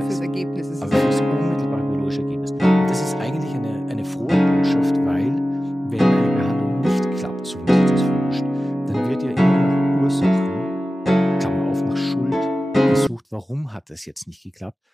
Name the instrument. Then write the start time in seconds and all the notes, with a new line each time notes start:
nylon-string guitar
Already playing: C#3 G#3 C4 D#4 G#4
0.91 C#3 G#3 C4 D#4
0.96 G#4
2.60 C#3 F#3 C#4 D#4
2.64 A4
4.29 C#3 F#3 C#4 D#4
4.34 A4
5.99 C#3 F#3 B3 D#4 G#4
6.83 F#3 B3 D#4 G#4
7.67 C#3 F#3 B3 D#4 G#4
8.94 B3 D#4 G#4
9.37 C#3 F#3 C#4 E4 A4
10.21 F#3 C#4 E4 A4
11.06 C#3 F#3 C#4 E4 A4
12.32 C#4 E4 A4
12.74 C#3 G#3 C4 D#4 G#4